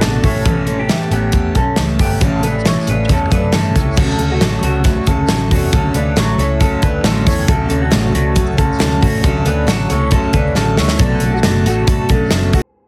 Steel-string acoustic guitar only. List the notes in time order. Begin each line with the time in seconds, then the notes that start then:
0.01 B2 A3 D4 F#4 A4
0.24 G3 A3 C#4 A4
0.45 A2 E3 G3 A3 C#4 A4
0.67 G3 A3 C#4 A4
0.89 A2 E3 G3 A3 C#4 A4
1.11 G3 A3 C#4 A4
1.32 G3 A3 C#4 A4
1.55 G3 A3 C#4 A4
1.78 A2 E3 G3 A3 C#4 A4
1.99 G3 A3 C#4 A4
2.22 A2 E3 G3 A3 C#4 A4
2.43 G3 A3 C#4 A4
2.65 A2 E3 G3 A3 C#4 A4
2.87 G3 A3 C#4 A4
3.08 G3 A3 C#4 A4
3.30 G3 A3 C#4 A4
3.52 A2 E3 G3 A3 C#4 A4
3.75 G3 A3 C#4 A4
3.96 D3 F#3 A3 C#4 A4
4.19 A3 C#4 A4
4.40 D3 F#3 A3 C#4 A4
4.62 A3 C#4 A4
4.85 F#3 A3 C#4 A4
5.07 A3 C#4 A4
5.29 D3 F#3 A3 C#4 A4
5.51 A3 C#4 A4
5.72 D3 F#3 A3 C#4 A4
5.94 A3 C#4 A4
6.16 D3 F#3 A3 C#4 A4
6.38 A3 C#4 A4
6.60 F#3 A3 C#4 A4
6.83 A3 C#4 A4
7.04 D3 F#3 A3 C#4 A4
7.26 A3 C#4 A4
7.47 D3 F#3 A3 C#4 A4
7.69 A3 C#4 A4
7.91 D3 F#3 A3 C#4 A4
8.12 A3 C#4 A4
8.35 F#3 A3 C#4 A4
8.57 A3 C#4 A4
8.79 D3 F#3 A3 C#4 A4
9.01 A3 C#4 A4
9.22 D3 F#3 A3 C#4 A4
9.45 A3 C#4 A4
9.67 D3 F#3 A3 C#4 A4
9.89 A3 C#4 A4
10.11 F#3 A3 C#4 A4
10.34 A3 C#4 A4
10.56 D3 F#3 A3 C#4 A4
10.78 A3 C#4 A4
10.99 B2 F#3 A3 D4 A4
11.21 A3 D4 A4
11.44 B2 F#3 A3 D4 A4
11.66 A3 D4 A4
11.87 F#3 A3 D4 A4
12.09 A3 D4 A4
12.31 B2 F#3 A3 D4 A4
12.53 A3 D4 A4